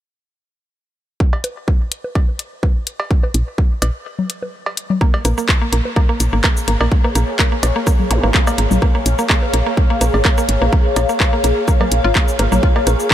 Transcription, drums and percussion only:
1.20 kick
1.33 cowbell
1.44 closed hi-hat, low bongo
1.68 kick
1.92 closed hi-hat
2.04 low bongo
2.15 kick, cowbell
2.39 closed hi-hat
2.63 kick, low bongo
2.87 closed hi-hat
3.00 cowbell
3.11 kick
3.23 low bongo
3.34 closed hi-hat
3.58 kick
3.82 closed hi-hat, cowbell, low bongo
4.19 low conga
4.30 closed hi-hat
4.42 low bongo
4.66 cowbell
4.77 closed hi-hat
4.90 low conga
5.01 kick
5.14 cowbell
5.25 closed hi-hat, low bongo, shaker
5.38 shaker
5.49 kick, clap
5.73 closed hi-hat
5.85 low bongo
5.96 kick, cowbell
6.20 closed hi-hat, shaker
6.44 kick, clap, low bongo
6.57 shaker
6.68 closed hi-hat
6.81 cowbell
6.92 kick
7.04 low bongo
7.15 closed hi-hat, shaker
7.39 kick, clap
7.63 closed hi-hat, cowbell, low bongo, shaker
7.87 kick, shaker
8.00 low conga
8.11 closed hi-hat
8.23 low bongo
8.34 kick, clap
8.47 cowbell, shaker
8.58 closed hi-hat
8.71 low conga, shaker
8.82 kick, low bongo
9.06 closed hi-hat, shaker
9.19 shaker
9.30 kick, clap, cowbell
9.43 low bongo
9.54 closed hi-hat
9.77 kick
10.01 closed hi-hat, low bongo, shaker
10.14 cowbell
10.25 kick, clap
10.38 shaker
10.49 closed hi-hat
10.62 low bongo
10.73 kick
10.96 closed hi-hat, cowbell, shaker
11.09 shaker
11.20 kick, clap, low bongo
11.44 closed hi-hat, shaker
11.68 kick, shaker
11.81 cowbell, low bongo, low conga
11.92 closed hi-hat
12.15 kick, clap
12.28 shaker
12.39 closed hi-hat, low bongo
12.52 low conga, shaker
12.63 kick
12.76 cowbell
12.87 closed hi-hat, low bongo, shaker
13.00 shaker
13.11 kick, clap

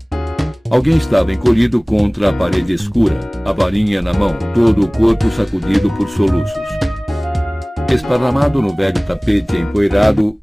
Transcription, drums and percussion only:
0.00 closed hi-hat
0.12 closed hi-hat
0.27 closed hi-hat
0.39 kick, snare, clap, closed hi-hat
0.54 closed hi-hat
0.65 closed hi-hat
0.80 closed hi-hat
0.92 kick, closed hi-hat
1.07 closed hi-hat
1.19 closed hi-hat
1.34 closed hi-hat
1.46 kick, snare, clap, closed hi-hat
1.60 closed hi-hat
1.72 closed hi-hat
1.87 closed hi-hat
1.99 kick, closed hi-hat
2.14 closed hi-hat
2.26 closed hi-hat
2.41 closed hi-hat
2.53 kick, snare, clap, closed hi-hat
2.68 closed hi-hat
2.79 closed hi-hat
2.94 closed hi-hat
3.06 kick, closed hi-hat
3.22 closed hi-hat
3.33 closed hi-hat
3.48 closed hi-hat
3.60 kick, snare, clap, closed hi-hat
3.75 closed hi-hat
3.87 closed hi-hat
4.02 closed hi-hat
4.13 kick, closed hi-hat, high tom
4.29 closed hi-hat, high tom
4.40 closed hi-hat, mid tom
4.55 closed hi-hat, mid tom
4.67 kick, closed hi-hat
4.82 closed hi-hat, mid tom
4.94 closed hi-hat, floor tom
5.09 closed hi-hat, floor tom
5.21 kick, closed hi-hat, crash
5.47 closed hi-hat
5.62 closed hi-hat
5.74 kick, snare, clap, closed hi-hat
5.89 closed hi-hat
6.01 closed hi-hat
6.16 closed hi-hat
6.27 kick, closed hi-hat
6.55 closed hi-hat
6.69 closed hi-hat
6.81 kick, snare, clap, closed hi-hat
6.96 closed hi-hat
7.08 open hi-hat
7.23 closed hi-hat
7.35 kick, closed hi-hat
7.62 closed hi-hat
7.76 closed hi-hat
7.89 kick, snare, clap, closed hi-hat
8.03 closed hi-hat
8.15 closed hi-hat
8.30 closed hi-hat
8.42 kick, closed hi-hat
8.69 closed hi-hat
8.84 closed hi-hat
8.95 kick, snare, clap, closed hi-hat
9.10 closed hi-hat
9.22 open hi-hat
9.37 closed hi-hat
9.49 kick, closed hi-hat
9.76 closed hi-hat
9.91 closed hi-hat
10.03 kick, snare, clap, closed hi-hat
10.17 closed hi-hat

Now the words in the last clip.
Alguém estava encolhido contra a parede escura, a varinha na mão, todo o corpo sacudido por soluços. Esparramado no velho tapete empoeirado,